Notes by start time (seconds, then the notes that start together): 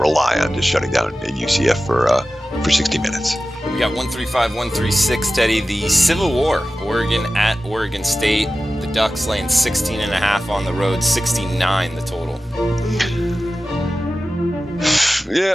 Already playing: C5
0.04 A5
0.32 F#1 F#2 D4 A4 C5 F#5
0.74 G5
0.87 A5
1.14 D#5
1.42 G1 G2 D4 A#4 F5
1.84 G5
1.96 C5 A5
2.41 A#5
2.53 D2 D4 A#4 D5 G5
2.82 A#4
3.36 A#5
3.50 A#5
3.63 C2 C3 D#4 A#4 C6
4.17 C5 D#6
4.60 D6
4.73 G1 G2 D#4 A4 A#4 C6
5.27 G4
5.54 C5 D#6
5.80 F1 F2 D#4 A4 F6
6.23 D#6
6.37 D6
6.77 C6
6.89 A#1 A#2 D4 A#4 D6
7.17 C5
7.44 D5 A#5
7.72 A#4
7.99 D2 D4 A4 F5
8.43 G5
8.54 D4 A4 F5
8.83 F5
9.09 D#2 C4 C5 D#5
9.39 G5
9.65 F1 F2 D#4 A4 F5
9.95 A5
10.22 A#1 A#2 D4 A#4 D5 A#5
12.55 A#1 F3 F4 A#4 D5 A#5
12.83 A3 A4
12.97 G3 G4
13.10 F3 F4
13.39 F3 F4
13.67 F1 D3 D4 A#4 D5 A#5
14.10 D#3 D#4
14.24 F3 F4
14.52 D3 D4
14.66 F3 F4
14.79 A#1 D#3 D#4 C5 D#5 A5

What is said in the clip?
rely on just shutting down UCF for uh, for 60 minutes. We got 135, 136, Teddy. The Civil War, Oregon at Oregon State. The Ducks laying 16 and a half on the road, 69 the total. Yeah,